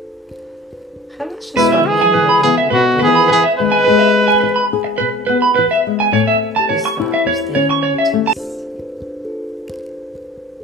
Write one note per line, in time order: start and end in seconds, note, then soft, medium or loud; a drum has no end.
1.56 2.08 E2 medium
1.56 1.88 B2 medium
1.56 3.56 G#3 medium
1.56 1.89 E4 medium
1.56 1.67 B4 medium
1.72 1.80 E5 medium
1.87 2.43 E3 medium
1.87 2.42 G#4 medium
2.01 2.09 G#5 medium
2.14 2.66 E3 medium
2.14 2.24 B4 medium
2.29 2.37 B5 medium
2.43 2.56 E3 medium
2.43 3.00 B3 medium
2.43 2.56 G#4 medium
2.58 2.66 E5 medium
2.70 3.23 B2 medium
2.70 2.99 B2 medium
2.70 2.98 F#4 medium
2.70 2.80 B4 medium
2.99 5.28 B3 medium
2.99 3.28 G#4 medium
2.99 3.09 B4 medium
3.04 3.28 E3 medium
3.15 3.23 B5 medium
3.28 3.81 E3 medium
3.28 3.43 G#4 medium
3.28 3.38 B4 medium
3.33 3.45 E3 medium
3.44 3.52 E5 medium
3.59 3.83 G#3 medium
3.59 4.67 B4 medium
3.63 4.70 G#3 medium
3.72 3.80 G#5 medium
3.85 4.38 E2 medium
3.85 5.86 G#3 medium
3.85 3.95 B4 medium
3.99 4.08 E5 medium
4.28 4.36 G#5 medium
4.40 4.94 E3 medium
4.40 4.51 B4 medium
4.56 4.64 B5 medium
4.73 6.11 G#4 medium
4.84 muted clean electric guitar stroke medium
4.98 5.51 B2 medium
4.98 5.08 B4 medium
5.27 6.14 B3 medium
5.27 5.37 B4 medium
5.42 5.50 B5 medium
5.55 6.09 E3 medium
5.55 5.65 B4 medium
5.71 5.79 E5 medium
5.87 6.11 G#3 soft
6.00 6.08 G#5 medium
6.12 6.64 A2 medium
6.12 8.12 A3 medium
6.12 6.23 C#5 medium
6.27 6.36 E5 medium
6.56 6.65 A5 medium
6.69 7.22 E3 medium
6.69 6.79 C#5 medium
6.86 6.94 C#6 medium
7.00 8.33 E4 medium
7.14 7.22 E5 medium
7.26 7.78 E2 medium
7.26 7.37 C#5 medium
7.55 8.33 C#4 medium
7.55 7.65 C#5 medium
7.71 7.79 C#6 medium
7.83 7.93 C#5 medium
7.98 8.07 E5 medium
8.13 8.33 A3 medium
8.27 8.33 A5 medium